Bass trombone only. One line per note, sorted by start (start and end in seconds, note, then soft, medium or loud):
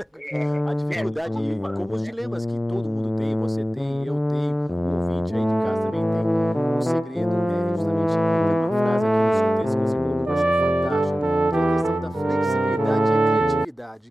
0.32 0.91 D3 medium
0.95 1.09 A2 medium
1.26 1.59 A2 medium
1.57 1.88 G2 medium
1.89 2.03 A2 medium
2.21 2.84 A#2 medium
2.82 3.75 A2 medium
3.76 4.06 C#3 medium
4.07 4.68 D3 medium
4.69 5.32 F2 medium
5.31 5.61 A2 medium
5.62 5.92 G2 medium
5.93 6.54 A2 medium
6.55 6.94 B2 medium
7.16 7.45 A2 medium
7.47 7.79 G2 medium
7.78 8.08 G#2 medium
8.08 8.39 A2 medium
8.39 8.54 G#2 medium
8.70 9.01 B2 medium
9.01 9.32 A2 medium
9.33 9.63 G2 medium
9.64 9.95 A2 medium
9.95 10.26 E2 medium
10.27 10.89 F2 medium
10.90 11.21 G2 medium
11.22 11.52 F2 medium
11.52 11.83 E2 medium
11.83 12.14 F2 medium
12.15 12.76 G2 medium
12.77 13.38 A2 medium
13.39 13.65 E2 medium